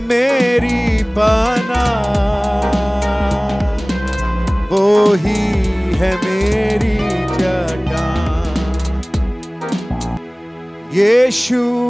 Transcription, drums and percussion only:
0.11 closed hi-hat medium
0.29 closed hi-hat soft
0.40 snare loud
0.40 closed hi-hat medium
0.69 closed hi-hat medium
0.69 shaker medium
0.87 kick loud
0.98 closed hi-hat medium
1.27 kick loud
1.27 snare medium
1.46 closed hi-hat soft
1.56 snare loud
1.56 closed hi-hat medium
1.75 closed hi-hat medium
1.80 closed hi-hat medium
1.85 closed hi-hat medium
1.85 shaker medium
2.04 closed hi-hat medium
2.15 kick loud
2.15 closed hi-hat medium
2.44 closed hi-hat medium
2.62 closed hi-hat soft
2.73 snare loud
2.73 closed hi-hat medium
3.02 closed hi-hat medium
3.02 shaker medium
3.31 closed hi-hat medium
3.49 snare medium
3.60 kick loud
3.78 snare soft
3.78 closed hi-hat soft
3.89 snare loud
3.89 closed hi-hat medium
4.07 closed hi-hat soft
4.13 closed hi-hat medium
4.18 shaker medium
4.47 kick loud
4.47 closed hi-hat medium
4.77 closed hi-hat medium
4.95 closed hi-hat soft
5.06 snare loud
5.06 closed hi-hat medium
5.35 closed hi-hat medium
5.35 shaker medium
5.53 kick loud
5.64 closed hi-hat medium
5.93 kick loud
5.93 snare medium
6.12 closed hi-hat soft
6.22 snare loud
6.22 closed hi-hat medium
6.41 closed hi-hat soft
6.46 closed hi-hat medium
6.52 closed hi-hat medium
6.52 shaker medium
6.70 closed hi-hat medium
6.81 kick loud
6.81 closed hi-hat medium
7.10 closed hi-hat medium
7.28 closed hi-hat soft
7.39 snare loud
7.39 closed hi-hat medium
7.68 snare soft
7.68 closed hi-hat medium
7.68 shaker medium
7.97 closed hi-hat medium
8.16 snare medium
8.26 kick loud
8.45 snare soft
8.45 closed hi-hat soft
8.56 snare loud
8.56 closed hi-hat medium
8.74 closed hi-hat soft
8.80 closed hi-hat medium
8.85 closed hi-hat medium
8.85 shaker medium
9.03 closed hi-hat medium
9.14 kick loud
9.14 closed hi-hat medium
9.43 closed hi-hat medium
9.61 closed hi-hat soft
9.69 snare loud
9.69 closed hi-hat soft
9.72 closed hi-hat medium
9.78 closed hi-hat soft
10.01 closed hi-hat medium
10.01 shaker medium

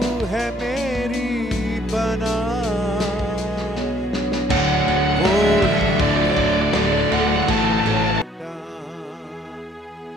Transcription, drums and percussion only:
0.02 snare medium
0.02 closed hi-hat medium
0.20 kick medium
0.39 closed hi-hat soft
0.58 snare soft
0.77 closed hi-hat medium
0.95 kick medium
1.14 closed hi-hat soft
1.51 kick medium
1.51 closed hi-hat medium
1.89 closed hi-hat medium
2.26 closed hi-hat medium
2.63 closed hi-hat soft
3.00 snare medium
3.00 closed hi-hat medium
3.19 kick medium
3.38 closed hi-hat soft
3.57 snare soft
3.76 snare soft
4.13 snare medium
4.32 snare medium
4.50 kick loud
4.50 crash loud
4.50 crash medium
4.88 crash medium
5.25 snare loud
5.25 crash medium
5.62 kick medium
5.62 crash medium
5.81 kick medium
6.00 kick loud
6.00 crash medium
6.36 kick medium
6.36 crash medium
6.73 snare loud
6.73 crash medium
7.12 crash medium
7.48 kick loud
7.48 crash loud
7.86 crash medium

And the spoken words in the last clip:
है मेरी पना वो ही है मेरी चट्टान।